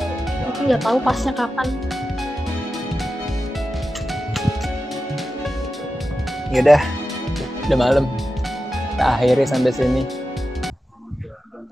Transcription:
Already playing: C#3 E3 G#3 A3 C#4 E4 C#5
0.00 E2 G#4 A4 C#5 G#5, closed hi-hat, tambourine
0.18 C#2, closed hi-hat
0.27 D2 D3 A3 C#4 D4 F#4 C#5 F#5, kick, closed hi-hat, tambourine
0.54 D3 D4 F#4 C#5, closed hi-hat, tambourine
0.73 D3, closed hi-hat
0.82 snare, clap, closed hi-hat, tambourine
1.00 B1 D4 F#4 C#5
1.09 B1 C#3 F#3 B3 C#4 F#4 A4 C#5, kick, open hi-hat
1.18 B4
1.28 closed hi-hat
1.37 closed hi-hat, tambourine
1.64 C#2, kick, closed hi-hat, tambourine
1.82 C#2, closed hi-hat
1.91 F#5, snare, clap, closed hi-hat, tambourine
2.10 B1, kick
2.18 C#4 F#4 B4 G#5, closed hi-hat, tambourine
2.37 D#2, closed hi-hat
2.45 E2 E3 G#3 B3 D#4 E4 G#4 B4 D#5, closed hi-hat, tambourine
2.73 E3 E4 G#4 D#5, closed hi-hat, tambourine
2.91 E3, kick, closed hi-hat
3.00 F#5, snare, clap, closed hi-hat, tambourine
3.18 A1 E4 G#4 D#5
3.27 A1 C#3 A3 C#4 E4 G#4 C#5, kick, open hi-hat
3.46 closed hi-hat
3.55 E5, kick, closed hi-hat, tambourine
3.74 C#2, snare
3.82 A1, kick, closed hi-hat, tambourine
4.01 A1, kick, closed hi-hat
4.09 F#5, snare, clap, closed hi-hat, tambourine
4.28 A2
4.36 G#4 A4 C#5 G#5, open hi-hat, tambourine
4.55 C#2, closed hi-hat
4.63 D2 D3 A3 C#4 D4 F#4 C#5 F#5, kick, closed hi-hat, tambourine
4.91 D3 D4 F#4 C#5, closed hi-hat, tambourine
5.10 D3, closed hi-hat
5.19 snare, clap, closed hi-hat, tambourine
5.37 B1 D4 F#4 C#5
5.45 B1 C#3 F#3 B3 C#4 F#4 B4 C#5, kick, open hi-hat
5.65 closed hi-hat
5.73 closed hi-hat, tambourine
6.00 C#2, kick, closed hi-hat, tambourine
6.19 C#2, closed hi-hat
6.27 F#5, snare, clap, closed hi-hat, tambourine
6.46 B1, kick
6.54 C#4 F#4 B4 G#5, closed hi-hat, tambourine
6.73 D#2, closed hi-hat
6.80 E2 E3 G#3 B3 D#4 E4 G#4 B4 D#5 B5, closed hi-hat, tambourine
7.09 E3 E4 G#4 D#5, closed hi-hat, tambourine
7.27 E3, kick, closed hi-hat
7.37 snare, clap, closed hi-hat, tambourine
7.55 A1 E4 G#4 D#5
7.63 A1 C#3 E3 G#3 A3 C#4 E4 C#5 A5, kick, open hi-hat
7.83 closed hi-hat
7.92 kick, closed hi-hat, tambourine
8.19 C#2, kick, closed hi-hat, tambourine
8.37 C#2, kick, closed hi-hat
8.44 F#5, snare, clap, closed hi-hat, tambourine
8.72 E2 G#4 A4 C#5 G#5, closed hi-hat, tambourine
8.91 C#2, closed hi-hat
8.98 D2 D3 A3 C#4 D4 F#4 C#5 F#5, kick, closed hi-hat, tambourine
9.27 D3 D4 F#4 C#5, closed hi-hat, tambourine
9.46 D3, closed hi-hat
9.55 snare, clap, closed hi-hat, tambourine
9.72 B1 D4 F#4 C#5
9.81 B1 C#3 F#3 B3 C#4 F#4 B4 C#5, kick, open hi-hat
10.01 closed hi-hat
10.10 closed hi-hat, tambourine
10.37 C#2, kick, closed hi-hat, tambourine
10.55 C#2, closed hi-hat
10.63 F#5, snare, clap, closed hi-hat, tambourine

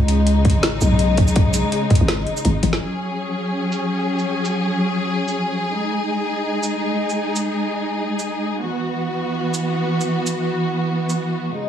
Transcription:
Already playing: C#2 C#3 G#3 D#4
0.08 closed hi-hat
0.27 closed hi-hat
0.45 kick, closed hi-hat, mid tom
0.50 closed hi-hat
0.55 G#1
0.63 snare, closed hi-hat
0.81 B1, shaker
0.91 mid tom
0.99 closed hi-hat
1.17 kick, closed hi-hat
1.28 shaker
1.36 kick, closed hi-hat
1.46 mid tom
1.54 closed hi-hat, shaker
1.72 closed hi-hat
1.90 kick, closed hi-hat, mid tom
1.95 closed hi-hat
2.01 G#1
2.08 snare, closed hi-hat
2.27 closed hi-hat
2.37 shaker
2.45 G#1, closed hi-hat, mid tom
2.63 G#1, closed hi-hat, high tom
2.73 snare
2.81 F#3 C#4 G#4
3.72 shaker
4.19 shaker
4.45 shaker
5.28 shaker
5.72 G#3 D#4
6.63 shaker
7.10 shaker
7.36 shaker
8.19 shaker
8.63 E3 B3 F#4
9.54 shaker
10.01 shaker
10.27 shaker
11.10 shaker
11.53 C#3 G#3 D#4

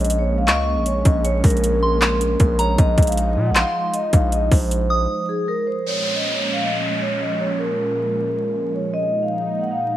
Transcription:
Already playing: A#1 G#3 A#3 C#4
0.00 D#5
0.04 closed hi-hat
0.10 closed hi-hat
0.19 C#5
0.38 F5
0.47 C#2 D#5 C#6, clap, closed hi-hat
0.76 A#1
0.86 C#5, closed hi-hat
1.05 A#1 D#5, kick, closed hi-hat
1.25 C#5, closed hi-hat
1.44 A#1 A#4, kick, closed hi-hat, open hi-hat
1.50 closed hi-hat
1.57 closed hi-hat
1.64 closed hi-hat
1.82 C6
2.02 clap, closed hi-hat
2.21 closed hi-hat
2.40 A#1, kick, closed hi-hat
2.59 C#5 A#5, closed hi-hat
2.78 A#1 F3 D#4 D#5, kick, closed hi-hat
2.98 A#1, kick, closed hi-hat
3.03 closed hi-hat
3.07 F5, closed hi-hat
3.12 closed hi-hat
3.17 closed hi-hat
3.27 D#5
3.36 A#2
3.46 F#5
3.51 A#1
3.55 F5 C6, clap, closed hi-hat
3.93 D#5, closed hi-hat
4.13 A#1 F5, kick, closed hi-hat
4.32 D#5, closed hi-hat
4.51 A#1 C5, kick, open hi-hat
4.71 closed hi-hat
4.90 D#6
5.29 G#4
5.48 A#4
5.67 C5
5.86 A#2 F3 G#3 C#4 C#5, downlifter
6.15 D#5
6.34 C#5
6.53 F5
6.63 D#5
7.01 C#5
7.20 D#5
7.40 C#5
7.59 A#4
8.75 C#5
8.94 A#2 D#4 D#5
9.23 F5
9.42 D#5
9.61 F#5
9.71 F5

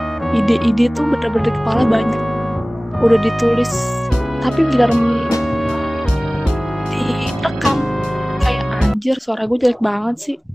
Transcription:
Already playing: D#2 D#3 C#4 D#4 E4 D#5 G5
0.20 E2 C#5
0.60 D#2
0.96 A#4
1.35 G1 G#4
1.74 G#1 G#2 A#3 B3 F#4 C#5
1.79 G#4
2.56 A#1
2.93 G#1 D#5
3.71 B1 C#5
4.10 C#2 C#3 B3 C#4 E4 G4 G#4 B4, kick, closed hi-hat
4.20 G#4
4.47 D#5 E5
4.51 closed hi-hat
4.89 D#2 C#5, closed hi-hat
5.29 D#2 D#3 C#4 D#4 E4 F#4 G4 D#5, snare, closed hi-hat
5.36 G4
5.68 closed hi-hat
6.05 G1 A#4, kick, closed hi-hat
6.45 G#1 G#2 F#3 C4 E4 F#4 G#4, kick, closed hi-hat
6.86 closed hi-hat
7.25 A1, closed hi-hat
7.62 G#1 G#2 C3 F#3 B3 D#4 F#4 G#4 C5, snare, closed hi-hat
7.68 C3
8.03 closed hi-hat
8.39 C2 C#5, kick, closed hi-hat
8.79 C#2 C#3 B3 C#4 E4 F#4 E5, kick, closed hi-hat
8.84 F4
8.91 F#4

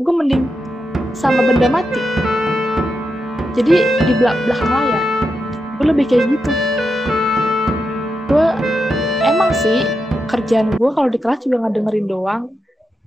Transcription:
0.33 D3 A3, frame drum
0.95 frame drum
1.25 C5, frame drum
1.56 D5, frame drum
1.90 B4 C5
2.17 B4, frame drum
2.24 A4
2.47 frame drum
2.77 frame drum
3.39 frame drum
3.70 C5, frame drum
3.98 D5, frame drum
4.28 B4, frame drum
4.61 A4, frame drum
4.92 frame drum
5.22 D3 A3, frame drum
5.83 frame drum
6.14 C5, frame drum
6.44 D5, frame drum
6.78 B4
7.06 A4, frame drum
7.37 frame drum
7.67 frame drum
8.29 frame drum
8.59 C5, frame drum
8.90 D5, frame drum
9.20 E5
9.50 D5, frame drum
9.80 frame drum
10.11 D3 A3, frame drum
10.72 frame drum

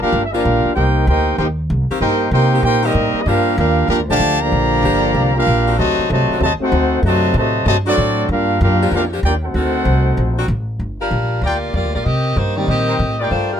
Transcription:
0.01 A#3 D4 F4 G4 A#4 F5, muted upright bass stroke
0.13 G1
0.26 E5
0.33 F3 A#3 D4 F4 G4 A#4 F5
0.45 A#1
0.65 muted upright bass stroke
0.75 C2 A#3 D#4 G4 A#4 C5 G5
1.07 D2 A#3 D#4 G4 A#4 C5 G5
1.38 D#2 A#3 D#4 G4 A#4 C5 G5
1.70 C2
1.90 D#3 A#3 C4 G4, muted upright bass stroke
2.00 G2 A#3 D#4 G4 A#4 C5 G5
2.31 C3 A#3 D#4 G4 A#4 C5 G5
2.52 D#3 A#3 C4 G4
2.62 A#2 A#3 D#4 G4 A#4 C5 G5
2.83 D#3 G3 A#3 C4 D#4 G4 A#4 D#5
2.95 A2
3.14 muted upright bass stroke
3.21 D#5
3.26 G2 F3 A#3 D4 F4 G4 A#4 F5
3.58 D#2 A#3 D4 F4 G4 A#4 F5
3.88 F2 A#3 D4 F4 G4 A#4 F5
3.99 D2
4.08 A#1 D3 F3 A3 A#3 D4 G4 D5 F5 A5
4.20 D2
4.40 D3 F3 A#3 G4 D5 F5 A#5
4.52 A#1
4.83 G1 F3 A#3 D4 G4
5.14 C2
5.35 A#3 D4 F4 G4 A#4 F5
5.47 A#1
5.66 D#3 C4 D4 F#4
5.78 D2 C3 F#3 A3 F#4 C5 D#5 A5
5.99 muted upright bass stroke
6.09 C2 C3 F#3 A3 F#4 C5 D#5 A5
6.29 D#3 C4 D4 F#4, muted upright bass stroke
6.39 D#2 C3 F#3 A3
6.44 F#4 C5 D#5 A5
6.59 A3 C4 D#4 F#4 A4 C5 F#5, muted upright bass stroke
6.72 D2
7.02 F#2 C3 D#3 F#3 A3 C4 D4 F#4
7.07 F#4 C5 D#5 A5
7.34 A2 C3 F#3 A3 F#4 A5
7.38 C5 D#5
7.66 G2 C3 F#3 A3 F#4 C5 D#5 A5
7.85 D#3 F#3 A3 C4 D4 F#4 A4 D5
7.89 C4
7.98 A2
8.29 G2 A#3 D4 F4 G4 A#4 F5
8.61 F#2 A#3 D4 F4 G4 A#4 F5
8.81 F3 A#3 D4 G4
8.92 F2 A#3 D4 F4
8.96 G4 A#4 F5
9.12 F3 A#3 D4 G4
9.23 D#2 A#3 D4 F4 G4 A#4 D5 G5
9.44 A3 C4 D#4 F#4 A4 C5 F#5
9.54 D2 D3 D#3 C4 F#4
9.85 C2
10.17 A#1
10.37 D#3 C4 D4 F#4
10.48 A1
10.79 G1
11.01 G3 D4 F4 A#4
11.11 A#1
11.42 D2 A#3 F4 G4 A#4 D5 G5
11.74 F2 A#3 F4 G4 D5
11.84 D2
11.95 A#1 A#3 F4 G4 D5
12.04 C3 C4 G4 A#4 D#5
12.36 G2 A#3 D#4 G4 C5
12.55 D#3 G3 A#3 C4 D#4 G4 D5
12.68 A#2 C4 G4 A#4 D#5
12.89 D#4 A#4 C5 G5
12.99 A2
13.20 A#3 D#4 F4 G4 A#4 D5 G5
13.31 G2 A3 D4 F4 C5
13.53 G3 D4 F4 A#4

